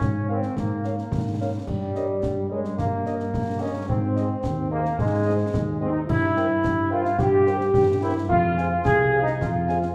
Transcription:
Already playing: euphonium C#4, trombone section C#4
0.01 tuba G#2, concert bass drum, snare
0.28 euphonium C4, trombone section C4, french horn section A#4 C#5, cornet F5
0.43 snare
0.56 tuba G#2, euphonium A#3, trombone section A#3, concert bass drum, snare
0.84 french horn section A#4 C#5, cornet F5, snare
0.98 snare
1.12 tuba G#2, concert bass drum, snare
1.40 french horn section A#4 C#5, cornet F5
1.67 tuba G2, euphonium G3, trombone section G3, concert bass drum, crash
1.95 french horn section A#4 C#5, cornet D#5, snare
2.23 tuba G2, concert bass drum, snare
2.50 trombone section G#3, euphonium G#3, french horn section A#4 C#5, cornet D#5
2.65 snare
2.77 tuba G2, euphonium A#3, trombone section A#3, concert bass drum, snare
3.05 french horn section A#4 C#5, cornet D#5, snare
3.20 snare
3.34 tuba G2, concert bass drum, snare
3.60 trombone section C#4, euphonium C#4, french horn section A#4 C#5, cornet D#5
3.88 tuba G#2, trombone section C4, euphonium C4, concert bass drum
4.15 french horn section G#4 C5, cornet D#5, snare
4.44 tuba D#2, concert bass drum, snare
4.71 trombone section A#3, euphonium A#3, french horn section G#4 C5, cornet D#5
4.85 snare
4.98 tuba G#2, euphonium G#3, trombone section G#3, concert bass drum, snare
5.25 french horn section G#4 C5, cornet D#5
5.54 tuba D#2, concert bass drum, snare
5.80 euphonium C4, trombone section C4, french horn section G#4 C5, cornet D#5
5.89 euphonium D#4, trombone section D#4
6.07 tuba G2, euphonium E4, trombone section E4, concert bass drum, crash
6.36 french horn section A#4 C5, cornet G5, snare
6.63 tuba G2, concert bass drum, snare
6.90 trombone section F4, euphonium F4, french horn section A#4 C5, cornet G5
7.05 snare
7.19 tuba G2, trombone section G4, euphonium G4, concert bass drum, snare
7.46 french horn section A#4 C5, cornet G5, snare
7.61 snare
7.74 tuba G2, concert bass drum, snare
8.02 euphonium E4, trombone section E4, french horn section A#4 C5, cornet G5
8.29 tuba F2, trombone section F4, euphonium F4, concert bass drum
8.57 french horn section G#4 C5 F5, cornet G#5, snare
8.85 tuba C2, trombone section G#4, euphonium G#4, concert bass drum, snare
9.13 french horn section G#4 C5 F5, cornet G#5
9.22 euphonium D#4, trombone section D#4
9.27 snare
9.40 tuba F2, trombone section F4, euphonium F4, concert bass drum, snare
9.68 french horn section G#4 C5 F5, cornet G#5, snare
9.82 snare

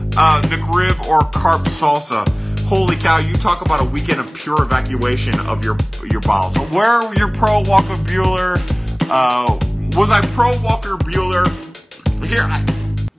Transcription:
Already playing: fingered electric bass G#1
0.12 closed hi-hat
0.30 closed hi-hat
0.43 cross-stick, snare, closed hi-hat
0.73 closed hi-hat
0.89 kick, closed hi-hat
1.03 closed hi-hat
1.21 kick
1.33 fingered electric bass F#1, kick, closed hi-hat
1.53 closed hi-hat
1.65 cross-stick, snare, closed hi-hat
1.83 closed hi-hat
1.95 closed hi-hat
2.12 closed hi-hat
2.26 fingered electric bass G#1, kick, closed hi-hat
2.57 closed hi-hat
2.75 closed hi-hat
2.88 cross-stick, snare, closed hi-hat
3.18 closed hi-hat
3.34 fingered electric bass A1, kick, closed hi-hat
3.48 closed hi-hat
3.66 muted fingered electric bass stroke, kick, snare
3.78 fingered electric bass A1, kick, closed hi-hat
3.98 closed hi-hat
4.10 cross-stick, snare, closed hi-hat
4.28 closed hi-hat
4.40 closed hi-hat
4.57 kick, closed hi-hat
4.71 fingered electric bass G#1, kick, closed hi-hat
5.02 closed hi-hat
5.20 closed hi-hat
5.32 cross-stick, snare, closed hi-hat
5.62 closed hi-hat
5.79 kick, closed hi-hat
5.93 closed hi-hat
6.10 kick
6.22 fingered electric bass F#1, kick, closed hi-hat
6.42 closed hi-hat
6.55 cross-stick, snare, closed hi-hat
6.73 closed hi-hat
6.85 closed hi-hat
7.02 closed hi-hat
7.16 fingered electric bass G#1, kick, closed hi-hat
7.47 closed hi-hat
7.65 closed hi-hat
7.78 cross-stick, snare, closed hi-hat
7.95 closed hi-hat
8.08 closed hi-hat
8.24 fingered electric bass A1, kick, closed hi-hat
8.38 closed hi-hat
8.55 muted fingered electric bass stroke, kick, snare, closed hi-hat
8.68 fingered electric bass A1, kick, closed hi-hat
8.88 closed hi-hat
9.00 cross-stick, snare, closed hi-hat
9.18 closed hi-hat
9.30 closed hi-hat
9.47 kick, closed hi-hat
9.61 fingered electric bass G#1, kick, closed hi-hat
9.92 closed hi-hat
10.10 closed hi-hat
10.22 cross-stick, snare, closed hi-hat
10.53 closed hi-hat
10.69 kick, closed hi-hat
10.83 closed hi-hat
11.00 kick
11.13 fingered electric bass F#1, kick, closed hi-hat
11.32 closed hi-hat
11.45 cross-stick, snare, closed hi-hat
11.63 closed hi-hat
11.75 closed hi-hat
11.91 closed hi-hat
12.06 fingered electric bass G#1, kick, closed hi-hat
12.37 closed hi-hat
12.55 closed hi-hat
12.67 cross-stick, snare, closed hi-hat
12.97 closed hi-hat

